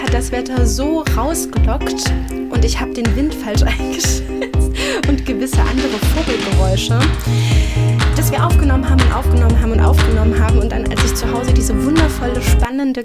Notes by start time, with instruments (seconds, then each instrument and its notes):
0.07 tine electric piano C4 F4 G4, finger snap, kick
0.32 tine electric piano C4 F4 G4
0.57 tine electric piano C4 F4 G4, kick
0.81 tine electric piano C4 F4 G4
1.06 tine electric piano C4 F4 G4, finger snap, kick
1.31 tine electric piano C4 F4 G4
1.56 tine electric piano C4 F4 A#4, kick
1.81 tine electric piano C4 F4 G4 A#5
1.93 tine electric piano G#5
2.05 tine electric piano C4 F4 A#4 G5, finger snap, kick
2.30 tine electric piano C4 F4 G4
2.55 tine electric piano C4 D#4 G4, kick
2.80 tine electric piano C4 D#4 G4
3.05 tine electric piano C4 D#4 G4, finger snap, kick
3.30 tine electric piano C4 D#4 A#4
3.54 tine electric piano C4 D#4 G4, kick
3.79 tine electric piano C4 D#4 G4
4.04 tine electric piano C4 D#4 G4, finger snap, kick
4.29 tine electric piano C4 D#4 G4
4.54 tine electric piano C4 D#4 G4, kick
4.78 tine electric piano C4 D#4 G4
5.03 tine electric piano C4 D#4 G4, finger snap, kick
5.28 tine electric piano C4 D#4 G4
5.53 tine electric piano C4 D#4 G4, kick, snare
5.65 snare
5.77 tine electric piano C4 D#4 G4, snare
5.90 snare
6.02 tine electric piano C4 D#4 A#4, kick, snare
6.15 snare
6.27 tine electric piano C4 D#4 G4, snare
6.40 snare
6.52 analog synth bass A#2, analog synth pad G#3 A#3 D#4, tine electric piano A#3 D#4 G#4, kick, closed hi-hat, crash
6.65 closed hi-hat
6.77 tine electric piano A#3 D#4 G#4
6.89 analog synth bass A#2, closed hi-hat
7.01 tine electric piano A#3 D#4 G4, kick, clap, closed hi-hat
7.14 closed hi-hat
7.26 analog synth bass A#2, tine electric piano A#3 D#4 G#4
7.39 closed hi-hat
7.51 tine electric piano A#3 D#4 G#4, kick, closed hi-hat
7.64 closed hi-hat
7.76 analog synth bass A#2, tine electric piano A#3 D#4 G#4
7.88 closed hi-hat
8.01 tine electric piano A#3 D#4 G#4, kick, clap, closed hi-hat
8.13 analog synth bass A#2, closed hi-hat
8.25 tine electric piano A#3 D#4 G#4
8.38 analog synth bass A#2, closed hi-hat
8.50 analog synth bass D#2, analog synth pad G3, tine electric piano A#3 D#4 G4, kick, closed hi-hat
8.63 closed hi-hat
8.75 tine electric piano A#3 D#4 A#4
8.87 analog synth bass D#2, closed hi-hat
9.00 tine electric piano A#3 D#4 G4, kick, clap, closed hi-hat
9.12 closed hi-hat
9.24 analog synth bass D#2, tine electric piano A#3 D#4 G4
9.37 closed hi-hat
9.49 tine electric piano A#3 D#4 A#4, kick, closed hi-hat
9.62 closed hi-hat
9.74 analog synth bass D#2, tine electric piano A#3 D#4 G4
9.87 closed hi-hat
9.99 tine electric piano A#3 D#4 G4, kick, clap, closed hi-hat
10.11 analog synth bass D#2, closed hi-hat
10.24 tine electric piano A#3 D#4 G4
10.36 analog synth bass D#2, closed hi-hat
10.48 analog synth bass G#1, tine electric piano G#3 C4 G4, analog synth pad G#3 C4 G4, kick, closed hi-hat
10.61 closed hi-hat
10.73 tine electric piano G#3 C4 G4
10.86 analog synth bass G#1, closed hi-hat
10.98 tine electric piano G#3 C4 G4, kick, clap, closed hi-hat
11.10 closed hi-hat
11.23 analog synth bass G#1, tine electric piano G#3 C4 G4
11.35 closed hi-hat
11.48 tine electric piano G#3 C4 G4, kick, closed hi-hat
11.60 closed hi-hat
11.72 analog synth bass G#1, tine electric piano G#3 C4 G4
11.85 closed hi-hat
11.97 tine electric piano G#3 C4 G4, kick, clap, closed hi-hat
12.10 analog synth bass G#1, closed hi-hat
12.22 tine electric piano G#3 C4 G#4
12.35 analog synth bass G#1, closed hi-hat
12.47 analog synth bass A#1, tine electric piano A#3 D4 G#4, analog synth pad A#3 D4, kick, closed hi-hat
12.60 closed hi-hat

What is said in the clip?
hat das Wetter so rausgelockt und ich habe den Wind falsch eingeschätzt und gewisse andere Vogelgeräusche dass wir aufgenommen haben und aufgenommen haben und aufgenommen haben. Und dann, als ich zu Hause diese wundervolle, spannende